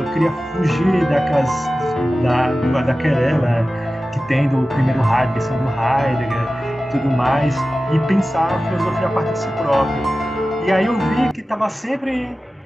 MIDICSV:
0, 0, Header, 1, 2, 480
1, 0, Start_track
1, 0, Key_signature, 0, "minor"
1, 0, Tempo, 633580
1, 519, Time_signature, 2, 2, 24, 8
1, 1481, Tempo, 689655
1, 3401, Tempo, 652884
1, 3881, Tempo, 626959
1, 8431, End_track
2, 0, Start_track
2, 0, Title_t, "Grand piano"
2, 0, Program_c, 0, 0
2, 0, Control_c, 0, 64, 127
2, 0, Note_on_c, 0, 38, 77
2, 0, Note_on_c, 0, 65, 52
2, 0, Note_on_c, 0, 72, 61
2, 0, Note_on_c, 0, 77, 59
2, 46, Note_on_c, 0, 81, 66
2, 116, Note_off_c, 0, 77, 0
2, 160, Note_on_c, 0, 84, 81
2, 234, Note_off_c, 0, 81, 0
2, 285, Note_on_c, 0, 77, 61
2, 351, Note_off_c, 0, 84, 0
2, 408, Note_on_c, 0, 69, 61
2, 474, Note_off_c, 0, 77, 0
2, 494, Note_off_c, 0, 38, 0
2, 522, Note_on_c, 0, 39, 77
2, 523, Note_off_c, 0, 69, 0
2, 531, Control_c, 0, 64, 0
2, 533, Note_off_c, 0, 72, 0
2, 536, Note_off_c, 0, 65, 0
2, 644, Control_c, 0, 64, 127
2, 650, Note_on_c, 0, 66, 58
2, 762, Note_on_c, 0, 72, 64
2, 837, Note_off_c, 0, 66, 0
2, 884, Note_on_c, 0, 78, 61
2, 953, Note_off_c, 0, 72, 0
2, 1006, Note_on_c, 0, 81, 67
2, 1074, Note_off_c, 0, 78, 0
2, 1121, Note_on_c, 0, 84, 84
2, 1194, Note_off_c, 0, 81, 0
2, 1246, Note_on_c, 0, 78, 62
2, 1312, Note_off_c, 0, 84, 0
2, 1365, Note_on_c, 0, 69, 59
2, 1435, Note_off_c, 0, 78, 0
2, 1454, Note_off_c, 0, 39, 0
2, 1484, Note_off_c, 0, 69, 0
2, 1485, Note_on_c, 0, 41, 77
2, 1494, Control_c, 0, 64, 0
2, 1592, Control_c, 0, 64, 127
2, 1597, Note_on_c, 0, 63, 51
2, 1718, Note_on_c, 0, 75, 74
2, 1781, Note_off_c, 0, 63, 0
2, 1832, Note_on_c, 0, 69, 58
2, 1902, Note_off_c, 0, 75, 0
2, 1933, Note_off_c, 0, 41, 0
2, 1946, Note_on_c, 0, 40, 65
2, 1948, Note_off_c, 0, 69, 0
2, 1960, Control_c, 0, 64, 0
2, 2064, Note_on_c, 0, 64, 49
2, 2071, Control_c, 0, 64, 127
2, 2186, Note_on_c, 0, 71, 52
2, 2260, Note_off_c, 0, 64, 0
2, 2307, Note_on_c, 0, 76, 64
2, 2383, Note_off_c, 0, 71, 0
2, 2419, Note_off_c, 0, 40, 0
2, 2429, Note_on_c, 0, 33, 60
2, 2432, Note_off_c, 0, 76, 0
2, 2448, Control_c, 0, 64, 0
2, 2559, Note_on_c, 0, 64, 43
2, 2577, Control_c, 0, 64, 127
2, 2678, Note_on_c, 0, 72, 48
2, 2754, Note_off_c, 0, 64, 0
2, 2800, Note_on_c, 0, 76, 45
2, 2873, Note_off_c, 0, 72, 0
2, 2919, Note_on_c, 0, 81, 47
2, 2994, Note_off_c, 0, 76, 0
2, 3035, Note_on_c, 0, 84, 61
2, 3114, Note_off_c, 0, 81, 0
2, 3154, Note_on_c, 0, 76, 48
2, 3233, Note_off_c, 0, 84, 0
2, 3272, Note_on_c, 0, 69, 44
2, 3350, Note_off_c, 0, 76, 0
2, 3371, Note_off_c, 0, 33, 0
2, 3393, Note_on_c, 0, 81, 69
2, 3394, Note_on_c, 0, 33, 72
2, 3395, Note_off_c, 0, 69, 0
2, 3413, Control_c, 0, 64, 0
2, 3518, Note_on_c, 0, 76, 57
2, 3560, Control_c, 0, 64, 127
2, 3590, Note_off_c, 0, 81, 0
2, 3639, Note_on_c, 0, 84, 77
2, 3713, Note_off_c, 0, 76, 0
2, 3757, Note_on_c, 0, 76, 57
2, 3832, Note_off_c, 0, 84, 0
2, 3868, Note_on_c, 0, 69, 59
2, 3951, Note_off_c, 0, 76, 0
2, 3992, Note_on_c, 0, 76, 55
2, 4069, Note_off_c, 0, 69, 0
2, 4114, Note_on_c, 0, 77, 51
2, 4191, Note_off_c, 0, 76, 0
2, 4236, Note_on_c, 0, 76, 59
2, 4239, Note_off_c, 0, 77, 0
2, 4332, Note_off_c, 0, 33, 0
2, 4355, Note_on_c, 0, 80, 63
2, 4356, Note_on_c, 0, 35, 70
2, 4361, Note_off_c, 0, 76, 0
2, 4378, Control_c, 0, 64, 0
2, 4475, Note_on_c, 0, 76, 54
2, 4515, Control_c, 0, 64, 127
2, 4555, Note_off_c, 0, 80, 0
2, 4598, Note_on_c, 0, 86, 79
2, 4675, Note_off_c, 0, 76, 0
2, 4726, Note_on_c, 0, 76, 56
2, 4797, Note_off_c, 0, 86, 0
2, 4840, Note_on_c, 0, 68, 57
2, 4921, Note_off_c, 0, 76, 0
2, 4967, Note_on_c, 0, 76, 58
2, 5038, Note_off_c, 0, 68, 0
2, 5088, Note_on_c, 0, 77, 52
2, 5161, Note_off_c, 0, 76, 0
2, 5209, Note_off_c, 0, 77, 0
2, 5211, Note_on_c, 0, 76, 61
2, 5297, Note_off_c, 0, 35, 0
2, 5324, Note_on_c, 0, 36, 71
2, 5325, Note_on_c, 0, 81, 66
2, 5330, Note_off_c, 0, 76, 0
2, 5343, Control_c, 0, 64, 0
2, 5442, Note_on_c, 0, 76, 57
2, 5459, Control_c, 0, 64, 127
2, 5516, Note_off_c, 0, 81, 0
2, 5569, Note_on_c, 0, 84, 83
2, 5633, Note_off_c, 0, 76, 0
2, 5687, Note_on_c, 0, 76, 57
2, 5755, Note_off_c, 0, 84, 0
2, 5800, Note_on_c, 0, 69, 57
2, 5873, Note_off_c, 0, 76, 0
2, 5923, Note_on_c, 0, 76, 58
2, 5988, Note_off_c, 0, 69, 0
2, 6045, Note_on_c, 0, 77, 55
2, 6109, Note_off_c, 0, 76, 0
2, 6158, Note_off_c, 0, 77, 0
2, 6162, Note_on_c, 0, 76, 64
2, 6239, Note_off_c, 0, 36, 0
2, 6273, Note_on_c, 0, 81, 68
2, 6275, Note_off_c, 0, 76, 0
2, 6275, Note_on_c, 0, 33, 75
2, 6285, Control_c, 0, 64, 0
2, 6389, Control_c, 0, 64, 127
2, 6392, Note_on_c, 0, 76, 62
2, 6460, Note_off_c, 0, 81, 0
2, 6508, Note_on_c, 0, 84, 84
2, 6579, Note_off_c, 0, 76, 0
2, 6622, Note_on_c, 0, 76, 61
2, 6698, Note_off_c, 0, 84, 0
2, 6743, Note_on_c, 0, 69, 61
2, 6817, Note_off_c, 0, 76, 0
2, 6862, Note_on_c, 0, 76, 64
2, 6939, Note_off_c, 0, 69, 0
2, 6981, Note_on_c, 0, 77, 59
2, 7058, Note_off_c, 0, 76, 0
2, 7098, Note_on_c, 0, 76, 67
2, 7106, Note_off_c, 0, 77, 0
2, 7202, Note_off_c, 0, 33, 0
2, 7218, Note_on_c, 0, 81, 77
2, 7219, Note_on_c, 0, 38, 81
2, 7223, Note_off_c, 0, 76, 0
2, 7243, Control_c, 0, 64, 0
2, 7338, Note_on_c, 0, 77, 65
2, 7344, Control_c, 0, 64, 127
2, 7412, Note_off_c, 0, 81, 0
2, 7461, Note_on_c, 0, 84, 96
2, 7532, Note_off_c, 0, 77, 0
2, 7579, Note_on_c, 0, 77, 65
2, 7654, Note_off_c, 0, 84, 0
2, 7701, Note_on_c, 0, 69, 69
2, 7775, Note_off_c, 0, 77, 0
2, 7819, Note_on_c, 0, 77, 66
2, 7897, Note_off_c, 0, 69, 0
2, 7944, Note_on_c, 0, 79, 59
2, 8017, Note_off_c, 0, 77, 0
2, 8065, Note_on_c, 0, 77, 69
2, 8068, Note_off_c, 0, 79, 0
2, 8159, Note_off_c, 0, 38, 0
2, 8191, Note_off_c, 0, 77, 0
2, 8194, Note_on_c, 0, 39, 84
2, 8194, Note_on_c, 0, 81, 78
2, 8208, Control_c, 0, 64, 0
2, 8322, Note_on_c, 0, 78, 71
2, 8358, Control_c, 0, 64, 127
2, 8392, Note_off_c, 0, 81, 0
2, 8431, Note_off_c, 0, 39, 0
2, 8431, Note_off_c, 0, 78, 0
2, 8431, End_track
0, 0, End_of_file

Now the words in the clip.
Eu queria fugir daquelas da, do, da querela que tem do primeiro Heidegger sendo Heidegger tudo mais, e pensar a filosofia a partir de si própria. E aí eu vi que estava sempre